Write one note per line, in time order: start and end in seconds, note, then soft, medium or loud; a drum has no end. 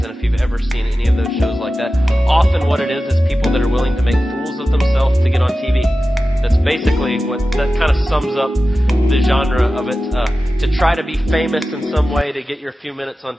0.00 1.00 A3 medium
0.00 1.01 B3 medium
0.00 1.02 C#4 medium
0.00 1.02 E4 medium
0.00 1.03 F#4 medium
0.00 cabasa medium
0.22 0.34 A1 loud
0.37 1.07 E1 loud
0.37 kick medium
0.37 cabasa medium
0.58 cabasa soft
0.70 finger snap medium
0.70 cabasa medium
0.92 cabasa soft
1.04 1.22 C#2 loud
1.04 1.35 A3 medium
1.04 1.36 B3 medium
1.04 1.36 C#4 medium
1.04 1.36 E4 medium
1.04 1.37 F#4 medium
1.04 kick loud
1.04 cabasa medium
1.25 cabasa soft
1.25 low woodblock medium
1.37 1.56 B1 loud
1.37 3.39 A3 loud
1.37 3.40 B3 medium
1.37 3.41 C#4 medium
1.37 kick loud
1.37 cabasa medium
1.41 3.41 E4 medium
1.41 3.42 F#4 loud
1.41 2.05 E5 loud
1.74 cabasa medium
1.93 2.44 B1 medium
1.93 cabasa soft
2.08 2.41 C#5 loud
2.08 finger snap loud
2.08 cabasa medium
2.08 low woodblock medium
2.28 cabasa medium
2.42 2.58 E2 medium
2.42 2.70 C#5 medium
2.42 kick loud
2.42 cabasa medium
2.61 2.73 E2 medium
2.61 cabasa medium
2.61 low woodblock medium
2.70 2.76 D#5 medium
2.76 3.47 C#5 loud
2.76 cabasa medium
3.10 3.26 E2 loud
3.10 cabasa medium
3.30 3.93 F#1 medium
3.30 cabasa medium
3.43 4.08 A3 loud
3.43 4.08 B3 medium
3.43 4.09 C#4 medium
3.43 4.09 E4 medium
3.43 4.10 F#4 loud
3.43 3.78 B4 medium
3.43 finger snap medium
3.43 cabasa medium
3.64 cabasa soft
3.78 4.13 B4 medium
3.78 cabasa medium
3.78 low woodblock medium
3.98 4.10 B1 medium
3.98 cabasa soft
4.09 6.46 A3 medium
4.09 6.47 B3 medium
4.09 6.47 C#4 medium
4.09 4.83 A4 medium
4.09 kick loud
4.09 cabasa medium
4.14 6.48 E4 medium
4.14 6.49 F#4 loud
4.46 cabasa medium
4.66 5.16 B1 medium
4.66 cabasa soft
4.80 5.49 C#5 medium
4.80 finger snap medium
4.80 cabasa medium
4.80 low woodblock medium
5.00 cabasa soft
5.15 5.31 E2 medium
5.15 cabasa medium
5.34 5.46 E2 medium
5.34 cabasa soft
5.34 low woodblock medium
5.48 5.83 D#5 loud
5.48 cabasa medium
5.68 5.80 B1 loud
5.83 6.52 F#1 loud
5.83 6.47 E5 medium
5.83 kick medium
5.83 cabasa medium
6.03 cabasa medium
6.17 finger snap medium
6.17 cabasa medium
6.37 cabasa medium
6.50 6.67 E2 medium
6.50 6.81 A3 medium
6.50 6.81 B3 medium
6.50 6.82 C#4 medium
6.50 6.82 E4 medium
6.50 6.82 F#4 medium
6.50 kick loud
6.50 cabasa medium
6.70 cabasa soft
6.70 low woodblock medium
6.82 7.01 E1 loud
6.82 8.85 G#3 loud
6.82 8.85 B3 loud
6.82 8.86 D#4 medium
6.82 kick loud
6.82 cabasa medium
6.87 8.87 E4 medium
6.87 8.88 F#4 loud
6.87 7.54 B4 loud
7.19 cabasa medium
7.39 7.89 E1 medium
7.39 cabasa medium
7.52 8.22 G#4 loud
7.52 finger snap medium
7.52 cabasa medium
7.52 low woodblock medium
7.73 cabasa soft
7.88 8.04 G#1 loud
7.88 kick loud
7.88 cabasa medium
8.06 8.19 G#1 medium
8.06 cabasa soft
8.06 low woodblock medium
8.21 9.28 G#4 medium
8.21 cabasa medium
8.55 8.72 G#1 loud
8.55 cabasa medium
8.75 9.38 B1 medium
8.75 cabasa soft
8.88 9.53 G#3 loud
8.88 9.54 B3 medium
8.88 9.54 D#4 medium
8.88 9.55 E4 medium
8.88 9.55 F#4 loud
8.88 finger snap medium
8.88 cabasa medium
9.09 cabasa medium
9.24 9.60 F#4 medium
9.24 cabasa medium
9.24 low woodblock medium
9.43 9.55 E1 loud
9.43 cabasa medium
9.54 11.24 G#3 medium
9.54 11.24 B3 medium
9.54 11.25 D#4 medium
9.54 kick loud
9.54 cabasa medium
9.59 11.26 E4 medium
9.59 11.26 F#4 loud
9.59 11.59 G#4 medium
9.78 cabasa soft
9.91 cabasa medium
10.11 10.61 E1 loud
10.11 cabasa medium
10.26 finger snap loud
10.26 cabasa medium
10.26 low woodblock medium
10.46 cabasa soft
10.59 10.76 G#1 medium
10.59 cabasa medium
10.79 10.91 G#1 medium
10.79 cabasa medium
10.79 low woodblock medium
10.94 cabasa medium
11.13 11.25 E1 medium
11.13 cabasa medium
11.27 11.76 G#3 medium
11.27 11.77 B3 medium
11.27 11.77 D#4 medium
11.27 11.77 E4 medium
11.27 11.78 F#4 medium
11.27 kick medium
11.27 cabasa medium
11.48 cabasa soft
11.62 finger snap loud
11.62 cabasa medium
11.80 12.21 G#3 medium
11.80 12.21 B3 medium
11.80 12.21 D#4 medium
11.80 12.21 E4 medium
11.80 12.21 F#4 medium
11.80 cabasa soft
11.96 kick loud
11.96 cabasa medium
12.16 12.21 B1 loud
12.16 cabasa soft
12.16 low woodblock medium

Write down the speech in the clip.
and if you've ever seen any of those shows like that. Often, what it is is people that are willing to make fools of themselves to get on TV. That's basically what that kind of sums up the genre of it. Uh, to try to be famous in some way, to get your few minutes on